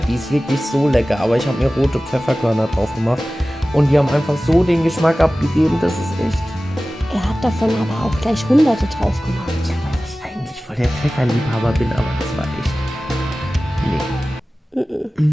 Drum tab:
CC |----------------|----------------|----------------|----------------|
RD |----------------|----------------|----------------|----------------|
HH |o-o-o-o-o-o-o-o-|o-o-o-o-o-o-o-o-|o-o-o-o-o-o-o-o-|o-o-o-o-o-o-o-o-|
SD |----o-------o---|----o-------o---|----o-------o---|----o-------o---|
BD |o-------o-----o-|o-------o-----o-|o-------o-----o-|--------o-----o-|

CC |----------------|--------x-------|x---------------|----------------|
RD |----------------|----------------|--x-x-x-x-x-x-x-|x-x-x-x-x-x-x-x-|
HH |o-o-o-o-o-o-o-o-|o-o-o-o---------|----------------|----------------|
SD |---oo-------o---|----o-----------|----o-------o---|----o-------o---|
BD |o-------o-----o-|o-------o-------|o-------o-o-----|o-------o-o-----|